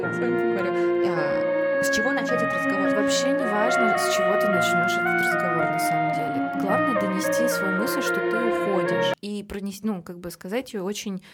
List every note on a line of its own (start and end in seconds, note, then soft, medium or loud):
0.00 0.97 A#1 medium
0.00 1.69 A#2 medium
0.00 2.27 A#2 medium
0.00 0.31 F3 medium
0.00 0.89 F4 medium
0.00 1.13 F4 medium
0.00 0.62 A#4 medium
0.00 2.96 F5 medium
0.32 2.00 F3 soft
0.60 1.72 A#3 soft
0.60 1.18 C5 medium
0.90 1.44 F4 soft
1.16 2.03 C#4 medium
1.16 1.73 D#4 medium
1.16 2.03 F4 medium
1.16 3.39 A#4 medium
1.16 2.03 A#4 medium
1.16 2.28 C#5 medium
1.45 3.11 F4 soft
1.74 2.56 A#3 soft
1.74 3.41 C#4 medium
2.01 2.83 F3 soft
2.28 3.20 F1 medium
2.28 4.51 A#2 medium
2.28 2.85 D#5 medium
2.57 3.96 A#3 soft
2.84 4.24 F3 soft
2.84 3.41 C#5 medium
3.12 3.67 F4 soft
3.40 4.27 C#4 medium
3.40 4.27 F4 medium
3.40 4.51 F#4 medium
3.40 4.57 A#4 medium
3.40 4.27 A#4 medium
3.40 3.70 D#5 medium
3.68 5.32 F4 soft
3.68 3.97 F5 medium
3.95 4.57 A#3 soft
3.95 4.51 D#5 medium
4.25 4.78 F3 medium
4.52 5.40 A#1 medium
4.52 6.68 A#2 medium
4.52 5.61 F4 medium
4.52 5.07 F5 medium
4.79 6.41 F3 soft
5.05 6.13 D#4 soft
5.05 5.33 F#5 medium
5.32 5.86 F4 soft
5.32 5.61 D#5 medium
5.59 6.44 D#4 medium
5.59 6.14 D#4 medium
5.59 6.44 F4 medium
5.59 7.78 A4 medium
5.59 6.44 A4 medium
5.59 6.42 F5 loud
5.87 7.51 F4 medium
6.15 6.69 C#4 medium
6.15 6.95 D#4 medium
6.42 7.23 F3 soft
6.68 7.59 A#1 medium
6.68 8.91 A#2 medium
6.68 7.79 D#4 medium
6.68 6.98 D#5 medium
6.96 8.32 D#4 soft
6.96 7.23 C5 medium
7.23 8.59 F3 medium
7.23 7.53 C#5 medium
7.51 8.05 F4 medium
7.51 7.78 A#4 medium
7.78 8.62 D#4 medium
7.78 8.87 F4 medium
7.78 8.62 F4 medium
7.78 8.91 A4 medium
7.78 8.62 A4 medium
7.78 8.07 C5 medium
8.06 9.14 F4 medium
8.06 8.35 A#4 medium
8.33 8.91 D#4 medium
8.33 8.88 C5 loud
8.61 9.14 F3 medium
8.87 9.14 C#2 medium
8.87 9.14 C#3 medium
8.87 9.14 A#4 medium
8.87 9.14 C#5 medium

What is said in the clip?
Я с вами поговорю. А, с чего начать этот разговор? Вообще не важно, с чего ты начнешь этот разговор на самом деле. Главное донести свою мысль, что ты уходишь, и пронести, ну, как бы сказать ее очень